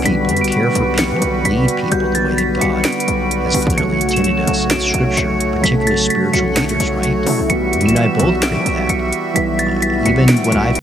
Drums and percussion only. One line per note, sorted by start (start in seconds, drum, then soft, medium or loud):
0.06 closed hi-hat medium
0.29 closed hi-hat medium
0.37 closed hi-hat medium
0.44 closed hi-hat medium
0.52 closed hi-hat medium
0.75 closed hi-hat medium
0.99 finger snap medium
0.99 snare loud
0.99 closed hi-hat medium
1.22 closed hi-hat medium
1.45 closed hi-hat medium
1.68 closed hi-hat medium
1.92 closed hi-hat medium
2.15 closed hi-hat medium
2.38 closed hi-hat medium
2.61 closed hi-hat medium
2.85 finger snap loud
2.85 snare loud
2.85 closed hi-hat soft
2.92 closed hi-hat medium
3.00 closed hi-hat medium
3.08 closed hi-hat medium
3.31 closed hi-hat medium
3.54 closed hi-hat soft
3.54 open hi-hat medium
3.62 closed hi-hat medium
3.67 kick medium
3.67 closed hi-hat medium
3.78 closed hi-hat medium
4.01 closed hi-hat medium
4.09 closed hi-hat medium
4.16 closed hi-hat medium
4.24 closed hi-hat medium
4.47 closed hi-hat medium
4.71 finger snap loud
4.71 snare loud
4.71 closed hi-hat medium
4.94 closed hi-hat medium
5.17 closed hi-hat medium
5.40 closed hi-hat medium
5.64 closed hi-hat medium
5.87 closed hi-hat medium
6.10 closed hi-hat medium
6.33 closed hi-hat medium
6.57 finger snap medium
6.57 snare loud
6.57 closed hi-hat medium
6.69 closed hi-hat medium
6.80 closed hi-hat medium
7.03 closed hi-hat medium
7.26 open hi-hat medium
7.50 closed hi-hat medium
7.73 closed hi-hat medium
7.81 closed hi-hat medium
7.89 closed hi-hat medium
7.96 closed hi-hat medium
8.20 closed hi-hat medium
8.43 finger snap loud
8.43 snare loud
8.43 closed hi-hat medium
8.66 closed hi-hat medium
8.89 closed hi-hat medium
9.13 closed hi-hat medium
9.36 closed hi-hat medium
9.59 closed hi-hat medium
9.82 closed hi-hat medium
10.06 closed hi-hat medium
10.29 finger snap medium
10.29 snare loud
10.29 closed hi-hat soft
10.37 closed hi-hat medium
10.44 closed hi-hat medium
10.52 closed hi-hat medium
10.75 closed hi-hat medium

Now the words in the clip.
people, care for people, lead people the way that God has clearly intended us in Scripture, particularly spiritual leaders, right? You and I both crave that. Uh, even when I've